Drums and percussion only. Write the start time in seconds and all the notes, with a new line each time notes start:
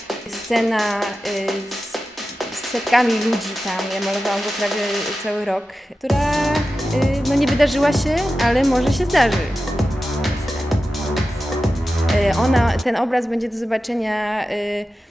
0.10 kick, snare, closed hi-hat
0.21 closed hi-hat
0.33 snare, open hi-hat
0.44 closed hi-hat
0.56 kick, snare, closed hi-hat
0.67 closed hi-hat
0.79 snare, open hi-hat
0.90 closed hi-hat
1.02 kick, snare, closed hi-hat
1.14 closed hi-hat
1.25 snare, open hi-hat
1.37 closed hi-hat
1.48 kick, snare, closed hi-hat
1.60 closed hi-hat
1.71 snare, open hi-hat
1.83 closed hi-hat
1.94 kick, snare, closed hi-hat
2.06 closed hi-hat
2.17 snare, open hi-hat
2.29 closed hi-hat
2.40 kick, snare, closed hi-hat
2.52 snare, closed hi-hat
2.64 snare, open hi-hat
2.75 snare, closed hi-hat
2.87 kick, snare, closed hi-hat
2.98 snare, closed hi-hat
3.10 snare, open hi-hat
3.21 snare, closed hi-hat
3.33 kick, snare, closed hi-hat
3.44 snare, closed hi-hat
3.56 snare, open hi-hat
3.67 snare, closed hi-hat
3.79 kick, snare, closed hi-hat
3.90 snare, closed hi-hat
4.02 snare, open hi-hat
4.14 snare, closed hi-hat
4.25 kick, snare, closed hi-hat
4.31 snare
4.37 snare, closed hi-hat
4.42 snare
4.48 snare, open hi-hat
4.54 snare
4.60 snare, closed hi-hat
4.65 snare
4.71 kick, snare, closed hi-hat
4.77 snare
4.83 snare, closed hi-hat
4.89 snare
4.94 snare, open hi-hat
5.00 snare
5.06 snare, closed hi-hat
5.12 snare
6.10 kick, closed hi-hat, crash, shaker
6.21 closed hi-hat, shaker
6.33 open hi-hat, shaker
6.44 closed hi-hat, shaker
6.56 kick, clap, closed hi-hat, shaker
6.67 closed hi-hat
6.79 cross-stick, open hi-hat, shaker
6.91 closed hi-hat, shaker
7.02 kick, closed hi-hat, shaker
7.14 closed hi-hat, shaker
7.25 open hi-hat, shaker
7.37 closed hi-hat, shaker
7.48 kick, clap, closed hi-hat, shaker
7.60 closed hi-hat
7.71 open hi-hat, shaker
7.83 cross-stick, closed hi-hat, shaker
7.94 kick, closed hi-hat, shaker
8.06 closed hi-hat, shaker
8.17 open hi-hat, shaker
8.29 closed hi-hat, shaker
8.40 kick, clap, closed hi-hat, shaker
8.52 closed hi-hat
8.64 open hi-hat, shaker
8.75 closed hi-hat, shaker
8.87 kick, closed hi-hat, shaker
8.98 closed hi-hat, shaker
9.10 open hi-hat, shaker
9.21 closed hi-hat, shaker
9.32 kick, clap, closed hi-hat, shaker
9.44 closed hi-hat
9.56 open hi-hat, shaker
9.67 cross-stick, closed hi-hat, shaker
9.79 kick, closed hi-hat, shaker
9.90 closed hi-hat, shaker
10.02 open hi-hat, shaker
10.14 closed hi-hat, shaker
10.25 kick, clap, closed hi-hat, shaker
10.37 closed hi-hat
10.48 cross-stick, open hi-hat, shaker
10.60 closed hi-hat, shaker
10.71 kick, closed hi-hat, shaker
10.83 closed hi-hat, shaker
10.94 open hi-hat, shaker
11.06 closed hi-hat, shaker
11.17 kick, clap, closed hi-hat, shaker
11.29 closed hi-hat
11.40 open hi-hat, shaker
11.52 cross-stick, closed hi-hat, shaker
11.64 kick, closed hi-hat, shaker
11.75 closed hi-hat, shaker
11.87 open hi-hat, shaker
11.98 closed hi-hat, shaker
12.09 kick, clap, closed hi-hat, shaker
12.21 closed hi-hat
12.33 open hi-hat, shaker
12.44 closed hi-hat, shaker
12.56 kick, closed hi-hat, shaker
12.67 closed hi-hat, shaker
12.79 open hi-hat, shaker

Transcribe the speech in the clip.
scena e, z z setkami ludzi tam, ja malowałam go prawie cały rok, która y, no nie wydarzyła się, ale może się zdarzy ta scena, więc y, ona, ten obraz będzie do zobaczenia y,